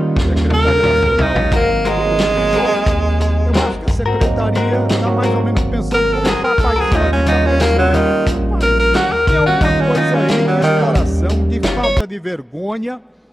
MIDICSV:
0, 0, Header, 1, 7, 480
1, 0, Start_track
1, 0, Tempo, 674916
1, 1080, Time_signature, 4, 2, 24, 8
1, 8538, End_track
2, 0, Start_track
2, 0, Title_t, "Tenor saxophone"
2, 0, Program_c, 0, 66
2, 381, Note_on_c, 0, 70, 107
2, 863, Note_on_c, 0, 63, 86
2, 873, Note_off_c, 0, 70, 0
2, 1084, Note_off_c, 0, 63, 0
2, 1107, Note_on_c, 0, 58, 88
2, 1341, Note_on_c, 0, 56, 103
2, 1352, Note_off_c, 0, 58, 0
2, 2742, Note_off_c, 0, 56, 0
2, 4225, Note_on_c, 0, 70, 94
2, 4361, Note_on_c, 0, 69, 91
2, 4371, Note_off_c, 0, 70, 0
2, 4465, Note_on_c, 0, 68, 82
2, 4476, Note_off_c, 0, 69, 0
2, 4570, Note_off_c, 0, 68, 0
2, 4582, Note_on_c, 0, 70, 80
2, 4698, Note_on_c, 0, 69, 86
2, 4709, Note_off_c, 0, 70, 0
2, 4836, Note_on_c, 0, 68, 89
2, 4846, Note_off_c, 0, 69, 0
2, 4948, Note_on_c, 0, 63, 95
2, 4959, Note_off_c, 0, 68, 0
2, 5052, Note_off_c, 0, 63, 0
2, 5067, Note_on_c, 0, 61, 83
2, 5164, Note_off_c, 0, 61, 0
2, 5181, Note_on_c, 0, 63, 90
2, 5304, Note_on_c, 0, 61, 93
2, 5315, Note_off_c, 0, 63, 0
2, 5413, Note_on_c, 0, 58, 95
2, 5424, Note_off_c, 0, 61, 0
2, 5524, Note_off_c, 0, 58, 0
2, 5537, Note_on_c, 0, 54, 100
2, 5649, Note_on_c, 0, 51, 99
2, 5660, Note_off_c, 0, 54, 0
2, 5878, Note_off_c, 0, 51, 0
2, 6133, Note_on_c, 0, 70, 93
2, 6244, Note_off_c, 0, 70, 0
2, 6254, Note_on_c, 0, 70, 89
2, 6357, Note_off_c, 0, 70, 0
2, 6368, Note_on_c, 0, 66, 88
2, 6485, Note_on_c, 0, 70, 81
2, 6496, Note_off_c, 0, 66, 0
2, 6592, Note_off_c, 0, 70, 0
2, 6603, Note_on_c, 0, 70, 83
2, 6718, Note_off_c, 0, 70, 0
2, 6730, Note_on_c, 0, 66, 84
2, 6834, Note_off_c, 0, 66, 0
2, 6859, Note_on_c, 0, 63, 94
2, 6972, Note_on_c, 0, 61, 87
2, 6983, Note_off_c, 0, 63, 0
2, 7075, Note_off_c, 0, 61, 0
2, 7093, Note_on_c, 0, 63, 88
2, 7210, Note_on_c, 0, 61, 84
2, 7221, Note_off_c, 0, 63, 0
2, 7314, Note_off_c, 0, 61, 0
2, 7327, Note_on_c, 0, 58, 84
2, 7440, Note_off_c, 0, 58, 0
2, 7451, Note_on_c, 0, 54, 80
2, 7555, Note_off_c, 0, 54, 0
2, 7563, Note_on_c, 0, 51, 101
2, 7793, Note_off_c, 0, 51, 0
2, 8415, Note_on_c, 0, 73, 90
2, 8538, Note_off_c, 0, 73, 0
2, 8538, End_track
3, 0, Start_track
3, 0, Title_t, "Clean electric guitar"
3, 0, Program_c, 1, 27
3, 592, Note_on_c, 1, 51, 54
3, 600, Note_on_c, 1, 55, 53
3, 607, Note_on_c, 1, 61, 60
3, 614, Note_on_c, 1, 65, 60
3, 717, Note_off_c, 1, 65, 0
3, 721, Note_off_c, 1, 51, 0
3, 725, Note_off_c, 1, 55, 0
3, 725, Note_off_c, 1, 61, 0
3, 963, Note_on_c, 1, 65, 56
3, 976, Note_on_c, 1, 61, 49
3, 989, Note_on_c, 1, 55, 48
3, 1074, Note_off_c, 1, 55, 0
3, 1076, Note_off_c, 1, 61, 0
3, 1077, Note_on_c, 1, 56, 68
3, 1079, Note_off_c, 1, 65, 0
3, 1079, Note_on_c, 1, 60, 70
3, 1086, Note_on_c, 1, 66, 81
3, 1092, Note_on_c, 1, 70, 80
3, 1193, Note_off_c, 1, 70, 0
3, 1202, Note_off_c, 1, 66, 0
3, 1203, Note_off_c, 1, 56, 0
3, 1205, Note_off_c, 1, 60, 0
3, 1316, Note_on_c, 1, 56, 79
3, 1322, Note_on_c, 1, 60, 80
3, 1329, Note_on_c, 1, 66, 88
3, 1332, Note_on_c, 1, 70, 79
3, 1436, Note_off_c, 1, 70, 0
3, 1443, Note_off_c, 1, 56, 0
3, 1444, Note_off_c, 1, 66, 0
3, 1446, Note_off_c, 1, 60, 0
3, 1799, Note_on_c, 1, 56, 55
3, 1806, Note_on_c, 1, 60, 55
3, 1814, Note_on_c, 1, 66, 60
3, 1820, Note_on_c, 1, 70, 62
3, 1908, Note_off_c, 1, 70, 0
3, 1916, Note_off_c, 1, 66, 0
3, 1921, Note_off_c, 1, 60, 0
3, 1925, Note_off_c, 1, 56, 0
3, 2515, Note_on_c, 1, 56, 62
3, 2525, Note_on_c, 1, 60, 64
3, 2533, Note_on_c, 1, 66, 72
3, 2537, Note_on_c, 1, 70, 70
3, 2637, Note_off_c, 1, 70, 0
3, 2643, Note_off_c, 1, 56, 0
3, 2645, Note_off_c, 1, 66, 0
3, 2648, Note_off_c, 1, 60, 0
3, 2885, Note_on_c, 1, 70, 61
3, 2897, Note_on_c, 1, 66, 53
3, 2907, Note_on_c, 1, 60, 48
3, 3025, Note_off_c, 1, 70, 0
3, 3031, Note_off_c, 1, 66, 0
3, 3036, Note_off_c, 1, 60, 0
3, 3242, Note_on_c, 1, 56, 84
3, 3246, Note_on_c, 1, 60, 97
3, 3253, Note_on_c, 1, 66, 88
3, 3256, Note_on_c, 1, 70, 103
3, 3361, Note_off_c, 1, 70, 0
3, 3366, Note_off_c, 1, 56, 0
3, 3366, Note_off_c, 1, 66, 0
3, 3368, Note_off_c, 1, 60, 0
3, 3716, Note_on_c, 1, 56, 59
3, 3723, Note_on_c, 1, 60, 60
3, 3730, Note_on_c, 1, 66, 64
3, 3738, Note_on_c, 1, 70, 64
3, 3835, Note_off_c, 1, 70, 0
3, 3841, Note_off_c, 1, 66, 0
3, 3844, Note_off_c, 1, 56, 0
3, 3845, Note_off_c, 1, 60, 0
3, 4441, Note_on_c, 1, 56, 54
3, 4448, Note_on_c, 1, 60, 60
3, 4456, Note_on_c, 1, 66, 58
3, 4461, Note_on_c, 1, 70, 60
3, 4560, Note_off_c, 1, 70, 0
3, 4565, Note_off_c, 1, 66, 0
3, 4566, Note_off_c, 1, 56, 0
3, 4570, Note_off_c, 1, 60, 0
3, 4808, Note_on_c, 1, 70, 57
3, 4822, Note_on_c, 1, 66, 51
3, 4833, Note_on_c, 1, 60, 48
3, 4922, Note_off_c, 1, 70, 0
3, 4923, Note_on_c, 1, 51, 68
3, 4928, Note_off_c, 1, 66, 0
3, 4929, Note_on_c, 1, 55, 79
3, 4933, Note_off_c, 1, 60, 0
3, 4936, Note_on_c, 1, 61, 77
3, 4941, Note_on_c, 1, 65, 86
3, 5039, Note_off_c, 1, 65, 0
3, 5047, Note_off_c, 1, 51, 0
3, 5048, Note_off_c, 1, 61, 0
3, 5050, Note_off_c, 1, 55, 0
3, 5166, Note_on_c, 1, 51, 74
3, 5175, Note_on_c, 1, 55, 81
3, 5178, Note_on_c, 1, 61, 89
3, 5181, Note_on_c, 1, 65, 89
3, 5285, Note_off_c, 1, 65, 0
3, 5288, Note_off_c, 1, 51, 0
3, 5291, Note_off_c, 1, 61, 0
3, 5293, Note_off_c, 1, 55, 0
3, 5641, Note_on_c, 1, 51, 56
3, 5652, Note_on_c, 1, 55, 59
3, 5658, Note_on_c, 1, 61, 59
3, 5666, Note_on_c, 1, 65, 67
3, 5765, Note_off_c, 1, 65, 0
3, 5766, Note_off_c, 1, 51, 0
3, 5770, Note_off_c, 1, 61, 0
3, 5772, Note_off_c, 1, 55, 0
3, 6359, Note_on_c, 1, 51, 57
3, 6369, Note_on_c, 1, 55, 58
3, 6375, Note_on_c, 1, 61, 57
3, 6383, Note_on_c, 1, 65, 59
3, 6479, Note_off_c, 1, 65, 0
3, 6484, Note_off_c, 1, 51, 0
3, 6486, Note_off_c, 1, 61, 0
3, 6489, Note_off_c, 1, 55, 0
3, 6730, Note_on_c, 1, 65, 58
3, 6743, Note_on_c, 1, 61, 51
3, 6752, Note_on_c, 1, 55, 44
3, 6867, Note_off_c, 1, 65, 0
3, 6874, Note_off_c, 1, 61, 0
3, 6878, Note_off_c, 1, 55, 0
3, 7081, Note_on_c, 1, 51, 80
3, 7088, Note_on_c, 1, 55, 82
3, 7092, Note_on_c, 1, 61, 87
3, 7097, Note_on_c, 1, 65, 93
3, 7201, Note_off_c, 1, 65, 0
3, 7203, Note_off_c, 1, 61, 0
3, 7205, Note_off_c, 1, 51, 0
3, 7209, Note_off_c, 1, 55, 0
3, 7553, Note_on_c, 1, 51, 59
3, 7565, Note_on_c, 1, 55, 60
3, 7573, Note_on_c, 1, 61, 63
3, 7577, Note_on_c, 1, 65, 63
3, 7674, Note_off_c, 1, 65, 0
3, 7681, Note_off_c, 1, 51, 0
3, 7682, Note_off_c, 1, 61, 0
3, 7687, Note_off_c, 1, 55, 0
3, 8273, Note_on_c, 1, 51, 52
3, 8280, Note_on_c, 1, 55, 52
3, 8288, Note_on_c, 1, 61, 57
3, 8294, Note_on_c, 1, 65, 64
3, 8392, Note_off_c, 1, 65, 0
3, 8399, Note_off_c, 1, 61, 0
3, 8400, Note_off_c, 1, 51, 0
3, 8403, Note_off_c, 1, 55, 0
3, 8538, End_track
4, 0, Start_track
4, 0, Title_t, "Tine electric piano"
4, 0, Program_c, 2, 4
4, 0, Note_on_c, 2, 55, 70
4, 0, Note_on_c, 2, 58, 65
4, 0, Note_on_c, 2, 61, 61
4, 0, Note_on_c, 2, 65, 77
4, 616, Note_off_c, 2, 55, 0
4, 618, Note_off_c, 2, 58, 0
4, 621, Note_off_c, 2, 61, 0
4, 622, Note_off_c, 2, 65, 0
4, 1070, Note_on_c, 2, 54, 72
4, 1078, Note_on_c, 2, 58, 60
4, 1080, Note_on_c, 2, 60, 64
4, 1084, Note_on_c, 2, 63, 78
4, 1402, Note_off_c, 2, 54, 0
4, 1405, Note_off_c, 2, 58, 0
4, 1407, Note_off_c, 2, 60, 0
4, 1408, Note_off_c, 2, 63, 0
4, 1439, Note_on_c, 2, 54, 67
4, 1441, Note_on_c, 2, 58, 59
4, 1448, Note_on_c, 2, 60, 60
4, 1453, Note_on_c, 2, 63, 78
4, 1656, Note_off_c, 2, 54, 0
4, 1657, Note_off_c, 2, 58, 0
4, 1661, Note_off_c, 2, 60, 0
4, 1663, Note_off_c, 2, 63, 0
4, 1678, Note_on_c, 2, 54, 67
4, 1683, Note_on_c, 2, 58, 64
4, 1691, Note_on_c, 2, 60, 63
4, 1695, Note_on_c, 2, 63, 71
4, 2539, Note_off_c, 2, 54, 0
4, 2541, Note_off_c, 2, 58, 0
4, 2545, Note_off_c, 2, 60, 0
4, 2547, Note_off_c, 2, 63, 0
4, 2992, Note_on_c, 2, 54, 83
4, 2995, Note_on_c, 2, 58, 76
4, 3001, Note_on_c, 2, 60, 78
4, 3002, Note_on_c, 2, 63, 97
4, 3323, Note_off_c, 2, 54, 0
4, 3324, Note_off_c, 2, 58, 0
4, 3327, Note_off_c, 2, 60, 0
4, 3328, Note_off_c, 2, 63, 0
4, 3355, Note_on_c, 2, 54, 81
4, 3357, Note_on_c, 2, 58, 77
4, 3363, Note_on_c, 2, 60, 80
4, 3369, Note_on_c, 2, 63, 91
4, 3574, Note_off_c, 2, 54, 0
4, 3575, Note_off_c, 2, 58, 0
4, 3579, Note_off_c, 2, 60, 0
4, 3581, Note_off_c, 2, 63, 0
4, 3596, Note_on_c, 2, 54, 89
4, 3602, Note_on_c, 2, 58, 72
4, 3606, Note_on_c, 2, 60, 74
4, 3610, Note_on_c, 2, 66, 87
4, 4458, Note_off_c, 2, 54, 0
4, 4461, Note_off_c, 2, 58, 0
4, 4463, Note_off_c, 2, 60, 0
4, 4465, Note_off_c, 2, 66, 0
4, 4912, Note_on_c, 2, 55, 71
4, 4917, Note_on_c, 2, 58, 66
4, 4921, Note_on_c, 2, 61, 70
4, 4926, Note_on_c, 2, 65, 83
4, 5243, Note_off_c, 2, 55, 0
4, 5245, Note_off_c, 2, 58, 0
4, 5247, Note_off_c, 2, 61, 0
4, 5250, Note_off_c, 2, 65, 0
4, 5278, Note_on_c, 2, 55, 68
4, 5283, Note_on_c, 2, 58, 65
4, 5284, Note_on_c, 2, 61, 67
4, 5294, Note_on_c, 2, 65, 79
4, 5496, Note_off_c, 2, 55, 0
4, 5498, Note_off_c, 2, 58, 0
4, 5499, Note_off_c, 2, 61, 0
4, 5504, Note_off_c, 2, 65, 0
4, 5521, Note_on_c, 2, 55, 71
4, 5524, Note_on_c, 2, 58, 64
4, 5531, Note_on_c, 2, 61, 64
4, 5538, Note_on_c, 2, 65, 81
4, 6380, Note_off_c, 2, 55, 0
4, 6381, Note_off_c, 2, 58, 0
4, 6385, Note_off_c, 2, 61, 0
4, 6388, Note_off_c, 2, 65, 0
4, 6833, Note_on_c, 2, 55, 72
4, 6833, Note_on_c, 2, 58, 64
4, 6838, Note_on_c, 2, 61, 67
4, 6848, Note_on_c, 2, 65, 76
4, 7162, Note_off_c, 2, 55, 0
4, 7163, Note_off_c, 2, 58, 0
4, 7165, Note_off_c, 2, 61, 0
4, 7170, Note_off_c, 2, 65, 0
4, 7191, Note_on_c, 2, 55, 73
4, 7198, Note_on_c, 2, 58, 62
4, 7200, Note_on_c, 2, 61, 65
4, 7206, Note_on_c, 2, 65, 81
4, 7412, Note_off_c, 2, 55, 0
4, 7415, Note_off_c, 2, 58, 0
4, 7416, Note_off_c, 2, 61, 0
4, 7419, Note_off_c, 2, 65, 0
4, 7428, Note_on_c, 2, 55, 66
4, 7434, Note_on_c, 2, 58, 64
4, 7439, Note_on_c, 2, 61, 62
4, 7444, Note_on_c, 2, 67, 78
4, 8292, Note_off_c, 2, 55, 0
4, 8294, Note_off_c, 2, 58, 0
4, 8297, Note_off_c, 2, 61, 0
4, 8299, Note_off_c, 2, 67, 0
4, 8538, End_track
5, 0, Start_track
5, 0, Title_t, "Analog synth bass"
5, 0, Program_c, 3, 38
5, 0, Note_on_c, 3, 51, 102
5, 118, Note_on_c, 3, 39, 95
5, 129, Note_off_c, 3, 51, 0
5, 493, Note_off_c, 3, 39, 0
5, 604, Note_on_c, 3, 39, 88
5, 714, Note_off_c, 3, 39, 0
5, 727, Note_on_c, 3, 37, 81
5, 829, Note_off_c, 3, 37, 0
5, 837, Note_on_c, 3, 36, 89
5, 951, Note_off_c, 3, 36, 0
5, 962, Note_on_c, 3, 34, 83
5, 1066, Note_off_c, 3, 34, 0
5, 1079, Note_on_c, 3, 32, 106
5, 1829, Note_off_c, 3, 32, 0
5, 2037, Note_on_c, 3, 39, 104
5, 2511, Note_off_c, 3, 39, 0
5, 2649, Note_on_c, 3, 32, 37
5, 2757, Note_on_c, 3, 44, 91
5, 2768, Note_off_c, 3, 32, 0
5, 2946, Note_off_c, 3, 44, 0
5, 2995, Note_on_c, 3, 44, 101
5, 3958, Note_on_c, 3, 32, 100
5, 3968, Note_off_c, 3, 44, 0
5, 4521, Note_off_c, 3, 32, 0
5, 4677, Note_on_c, 3, 37, 90
5, 4866, Note_off_c, 3, 37, 0
5, 4919, Note_on_c, 3, 39, 109
5, 5669, Note_off_c, 3, 39, 0
5, 5881, Note_on_c, 3, 34, 102
5, 6353, Note_off_c, 3, 34, 0
5, 6477, Note_on_c, 3, 39, 37
5, 6595, Note_on_c, 3, 51, 91
5, 6605, Note_off_c, 3, 39, 0
5, 6784, Note_off_c, 3, 51, 0
5, 6834, Note_on_c, 3, 51, 105
5, 7791, Note_on_c, 3, 39, 94
5, 7802, Note_off_c, 3, 51, 0
5, 8168, Note_off_c, 3, 39, 0
5, 8277, Note_on_c, 3, 31, 89
5, 8493, Note_off_c, 3, 31, 0
5, 8509, Note_on_c, 3, 34, 89
5, 8538, Note_off_c, 3, 34, 0
5, 8538, End_track
6, 0, Start_track
6, 0, Title_t, "Muted clean electric guitar strokes"
6, 6, Note_on_c, 9, 29, 43
6, 77, Note_off_c, 9, 29, 0
6, 116, Note_on_c, 9, 29, 45
6, 187, Note_off_c, 9, 29, 0
6, 358, Note_on_c, 9, 29, 40
6, 429, Note_off_c, 9, 29, 0
6, 726, Note_on_c, 9, 29, 40
6, 797, Note_off_c, 9, 29, 0
6, 837, Note_on_c, 9, 29, 38
6, 908, Note_off_c, 9, 29, 0
6, 1201, Note_on_c, 9, 29, 47
6, 1273, Note_off_c, 9, 29, 0
6, 1444, Note_on_c, 9, 29, 37
6, 1516, Note_off_c, 9, 29, 0
6, 1688, Note_on_c, 9, 29, 41
6, 1759, Note_off_c, 9, 29, 0
6, 1917, Note_on_c, 9, 29, 47
6, 1988, Note_off_c, 9, 29, 0
6, 2037, Note_on_c, 9, 29, 43
6, 2108, Note_off_c, 9, 29, 0
6, 2280, Note_on_c, 9, 29, 42
6, 2351, Note_off_c, 9, 29, 0
6, 2645, Note_on_c, 9, 29, 46
6, 2716, Note_off_c, 9, 29, 0
6, 2768, Note_on_c, 9, 29, 38
6, 2839, Note_off_c, 9, 29, 0
6, 3129, Note_on_c, 9, 29, 45
6, 3200, Note_off_c, 9, 29, 0
6, 3369, Note_on_c, 9, 29, 43
6, 3440, Note_off_c, 9, 29, 0
6, 3605, Note_on_c, 9, 29, 51
6, 3676, Note_off_c, 9, 29, 0
6, 3844, Note_on_c, 9, 29, 50
6, 3915, Note_off_c, 9, 29, 0
6, 3959, Note_on_c, 9, 29, 46
6, 4030, Note_off_c, 9, 29, 0
6, 4205, Note_on_c, 9, 29, 39
6, 4276, Note_off_c, 9, 29, 0
6, 4569, Note_on_c, 9, 29, 40
6, 4640, Note_off_c, 9, 29, 0
6, 4685, Note_on_c, 9, 29, 37
6, 4756, Note_off_c, 9, 29, 0
6, 5048, Note_on_c, 9, 29, 45
6, 5119, Note_off_c, 9, 29, 0
6, 5294, Note_on_c, 9, 29, 42
6, 5365, Note_off_c, 9, 29, 0
6, 5530, Note_on_c, 9, 29, 43
6, 5601, Note_off_c, 9, 29, 0
6, 5774, Note_on_c, 9, 29, 39
6, 5845, Note_off_c, 9, 29, 0
6, 5887, Note_on_c, 9, 29, 38
6, 5958, Note_off_c, 9, 29, 0
6, 6123, Note_on_c, 9, 29, 38
6, 6194, Note_off_c, 9, 29, 0
6, 6487, Note_on_c, 9, 29, 44
6, 6559, Note_off_c, 9, 29, 0
6, 6610, Note_on_c, 9, 29, 41
6, 6681, Note_off_c, 9, 29, 0
6, 6969, Note_on_c, 9, 29, 42
6, 7040, Note_off_c, 9, 29, 0
6, 7209, Note_on_c, 9, 29, 39
6, 7280, Note_off_c, 9, 29, 0
6, 7445, Note_on_c, 9, 29, 43
6, 7516, Note_off_c, 9, 29, 0
6, 7682, Note_on_c, 9, 29, 41
6, 7753, Note_off_c, 9, 29, 0
6, 7795, Note_on_c, 9, 29, 36
6, 7866, Note_off_c, 9, 29, 0
6, 8035, Note_on_c, 9, 29, 41
6, 8107, Note_off_c, 9, 29, 0
6, 8400, Note_on_c, 9, 29, 44
6, 8472, Note_off_c, 9, 29, 0
6, 8512, Note_on_c, 9, 29, 38
6, 8538, Note_off_c, 9, 29, 0
6, 8538, End_track
7, 0, Start_track
7, 0, Title_t, "Drums"
7, 117, Note_on_c, 9, 36, 81
7, 126, Note_on_c, 9, 38, 57
7, 189, Note_off_c, 9, 36, 0
7, 197, Note_off_c, 9, 38, 0
7, 253, Note_on_c, 9, 38, 49
7, 324, Note_off_c, 9, 38, 0
7, 358, Note_on_c, 9, 48, 70
7, 429, Note_off_c, 9, 48, 0
7, 485, Note_on_c, 9, 48, 67
7, 556, Note_off_c, 9, 48, 0
7, 596, Note_on_c, 9, 47, 80
7, 667, Note_off_c, 9, 47, 0
7, 730, Note_on_c, 9, 45, 74
7, 801, Note_off_c, 9, 45, 0
7, 844, Note_on_c, 9, 43, 88
7, 916, Note_off_c, 9, 43, 0
7, 967, Note_on_c, 9, 43, 79
7, 1039, Note_off_c, 9, 43, 0
7, 1080, Note_on_c, 9, 36, 103
7, 1080, Note_on_c, 9, 42, 83
7, 1151, Note_off_c, 9, 36, 0
7, 1151, Note_off_c, 9, 42, 0
7, 1316, Note_on_c, 9, 42, 59
7, 1388, Note_off_c, 9, 42, 0
7, 1554, Note_on_c, 9, 42, 86
7, 1564, Note_on_c, 9, 38, 106
7, 1625, Note_off_c, 9, 42, 0
7, 1635, Note_off_c, 9, 38, 0
7, 1795, Note_on_c, 9, 42, 59
7, 1866, Note_off_c, 9, 42, 0
7, 2037, Note_on_c, 9, 36, 79
7, 2037, Note_on_c, 9, 42, 78
7, 2108, Note_off_c, 9, 36, 0
7, 2108, Note_off_c, 9, 42, 0
7, 2280, Note_on_c, 9, 42, 60
7, 2351, Note_off_c, 9, 42, 0
7, 2519, Note_on_c, 9, 42, 72
7, 2528, Note_on_c, 9, 38, 110
7, 2590, Note_off_c, 9, 42, 0
7, 2599, Note_off_c, 9, 38, 0
7, 2757, Note_on_c, 9, 42, 58
7, 2758, Note_on_c, 9, 36, 76
7, 2828, Note_off_c, 9, 42, 0
7, 2829, Note_off_c, 9, 36, 0
7, 2995, Note_on_c, 9, 42, 80
7, 2997, Note_on_c, 9, 36, 104
7, 3066, Note_off_c, 9, 42, 0
7, 3068, Note_off_c, 9, 36, 0
7, 3236, Note_on_c, 9, 42, 56
7, 3308, Note_off_c, 9, 42, 0
7, 3479, Note_on_c, 9, 42, 80
7, 3488, Note_on_c, 9, 38, 101
7, 3550, Note_off_c, 9, 42, 0
7, 3560, Note_off_c, 9, 38, 0
7, 3722, Note_on_c, 9, 42, 59
7, 3793, Note_off_c, 9, 42, 0
7, 3957, Note_on_c, 9, 42, 77
7, 3958, Note_on_c, 9, 36, 78
7, 4029, Note_off_c, 9, 36, 0
7, 4029, Note_off_c, 9, 42, 0
7, 4202, Note_on_c, 9, 42, 60
7, 4273, Note_off_c, 9, 42, 0
7, 4442, Note_on_c, 9, 42, 79
7, 4451, Note_on_c, 9, 38, 102
7, 4513, Note_off_c, 9, 42, 0
7, 4522, Note_off_c, 9, 38, 0
7, 4680, Note_on_c, 9, 36, 73
7, 4685, Note_on_c, 9, 42, 60
7, 4752, Note_off_c, 9, 36, 0
7, 4756, Note_off_c, 9, 42, 0
7, 4920, Note_on_c, 9, 36, 106
7, 4921, Note_on_c, 9, 42, 85
7, 4991, Note_off_c, 9, 36, 0
7, 4992, Note_off_c, 9, 42, 0
7, 5166, Note_on_c, 9, 42, 65
7, 5237, Note_off_c, 9, 42, 0
7, 5402, Note_on_c, 9, 42, 88
7, 5412, Note_on_c, 9, 38, 105
7, 5474, Note_off_c, 9, 42, 0
7, 5483, Note_off_c, 9, 38, 0
7, 5645, Note_on_c, 9, 42, 61
7, 5716, Note_off_c, 9, 42, 0
7, 5879, Note_on_c, 9, 36, 84
7, 5882, Note_on_c, 9, 42, 82
7, 5950, Note_off_c, 9, 36, 0
7, 5953, Note_off_c, 9, 42, 0
7, 6119, Note_on_c, 9, 42, 61
7, 6190, Note_off_c, 9, 42, 0
7, 6357, Note_on_c, 9, 42, 78
7, 6366, Note_on_c, 9, 38, 110
7, 6428, Note_off_c, 9, 42, 0
7, 6437, Note_off_c, 9, 38, 0
7, 6595, Note_on_c, 9, 36, 72
7, 6596, Note_on_c, 9, 42, 60
7, 6666, Note_off_c, 9, 36, 0
7, 6667, Note_off_c, 9, 42, 0
7, 6834, Note_on_c, 9, 42, 76
7, 6835, Note_on_c, 9, 36, 104
7, 6905, Note_off_c, 9, 42, 0
7, 6906, Note_off_c, 9, 36, 0
7, 7074, Note_on_c, 9, 42, 57
7, 7145, Note_off_c, 9, 42, 0
7, 7314, Note_on_c, 9, 42, 75
7, 7323, Note_on_c, 9, 38, 106
7, 7385, Note_off_c, 9, 42, 0
7, 7394, Note_off_c, 9, 38, 0
7, 7553, Note_on_c, 9, 42, 55
7, 7624, Note_off_c, 9, 42, 0
7, 7788, Note_on_c, 9, 42, 78
7, 7791, Note_on_c, 9, 36, 86
7, 7859, Note_off_c, 9, 42, 0
7, 7863, Note_off_c, 9, 36, 0
7, 8031, Note_on_c, 9, 42, 59
7, 8102, Note_off_c, 9, 42, 0
7, 8271, Note_on_c, 9, 42, 77
7, 8280, Note_on_c, 9, 38, 109
7, 8342, Note_off_c, 9, 42, 0
7, 8351, Note_off_c, 9, 38, 0
7, 8510, Note_on_c, 9, 42, 60
7, 8511, Note_on_c, 9, 36, 73
7, 8538, Note_off_c, 9, 36, 0
7, 8538, Note_off_c, 9, 42, 0
7, 8538, End_track
0, 0, End_of_file